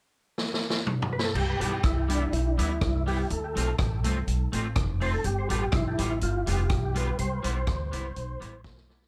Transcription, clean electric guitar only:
1.60 G3 B3 E4
2.08 G3 B3 E4
2.58 G3 B3 E4
3.06 G3 B3 E4
3.55 A3 C4 F4
4.04 A3 C4 F4
4.52 A3 C4 F4
5.00 A3 C4 F4
5.49 G3 B3 F4
5.98 G3 B3 F4
6.46 G3 B3 F4
6.95 G3 B3 F4
7.43 G3 B3 E4
7.92 G3 B3 E4
8.40 G3 B3 E4
8.89 G3 B3 E4

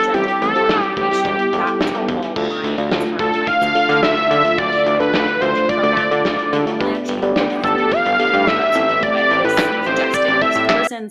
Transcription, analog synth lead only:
Already playing: A4
0.14 G4
0.42 A4
0.82 G4
0.97 G4
3.20 A4
3.47 F5
4.03 E5
4.58 D5
5.00 B4
5.41 C5
5.69 D5
7.64 A4
7.92 F5
8.48 E5
9.03 D5
9.45 B4
9.86 C5
10.14 D5
10.42 E5
10.69 E5

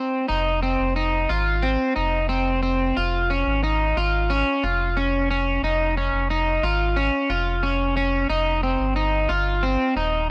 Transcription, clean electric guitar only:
Already playing: C4
0.28 D#4
0.63 C4
0.96 D#4
1.29 F4
1.62 C4
1.96 D#4
2.29 C4
2.63 C4
2.97 F4
3.30 C#4
3.63 D#4
3.97 F4
4.30 C#4
4.64 F4
4.97 C#4
5.31 C#4
5.64 D#4
5.97 C#4
6.30 D#4
6.63 F4
6.96 C#4
7.30 F4
7.63 C#4
7.97 C#4
8.30 D#4
8.63 C4
8.96 D#4
9.29 F4
9.63 C4
9.97 D#4

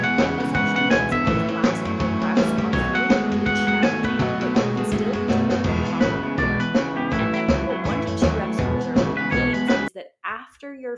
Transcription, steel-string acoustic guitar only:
0.02 E3 G#3 B3 E4
0.16 E2 B2 E3 G#3 B3 E4
0.37 E3 G#3 B3 E4
0.53 E3 G#3 B3 E4
0.74 E3 G#3 B3 E4
0.89 E2 B2 E3 G#3 B3 E4
1.09 E3 G#3 B3 E4
1.25 A2 E3 A3 C#4 E4
1.46 A3 C#4 E4
1.62 A2 E3 A3 C#4 E4
1.82 A3 C#4 E4
1.97 E3 A3 C#4 E4
2.19 A3 C#4 E4
2.35 A2 E3 A3 C#4 E4
2.57 A3 C#4 E4
2.73 B2 D#3 A3 B3 F#4
2.93 A3 B3 F#4
3.09 B2 D#3 A3 B3 F#4
3.31 A3 B3 F#4
3.46 D#3 A3 B3 F#4
3.67 A3 B3 F#4
3.82 B2 D#3 A3 B3 F#4
4.03 A3 B3 F#4
4.19 B2 D#3 A3 B3 F#4
4.40 A3 B3 F#4
4.54 B2 D#3 A3 B3 F#4
4.76 A3 B3 F#4
4.91 D#3 A3 B3 F#4
5.12 A3 B3 F#4
5.28 B2 D#3 A3 B3 F#4
5.49 A3 B3 F#4
5.65 E2 B2 E3 G#3 B3 E4
5.86 E3 G#3 B3 E4
6.01 E3 G#3 B3 E4
6.22 E3 G#3 B3 E4
6.37 E2 B2 E3 G#3 B3 E4
6.58 E3 G#3 B3 E4
6.73 E3 G#3 B3 E4
6.94 E3 G#3 B3 E4
7.10 A2 E3 A3 C#4 E4
7.32 A3 C#4 E4
7.47 E3 A3 C#4 E4
7.68 A3 C#4 E4
7.84 A2 E3 A3 C#4 E4
8.05 A3 C#4 E4
8.21 E3 A3 C#4 E4
8.41 A3 C#4 E4
8.57 E2 B2 E3 G#3 B3 E4
8.77 E3 G#3 B3 E4
8.93 E3 G#3 B3 E4
9.14 E3 G#3 B3 E4
9.30 E2 B2 E3 G#3 B3 E4
9.51 E3 G#3 B3 E4
9.67 E3 G#3 B3 E4

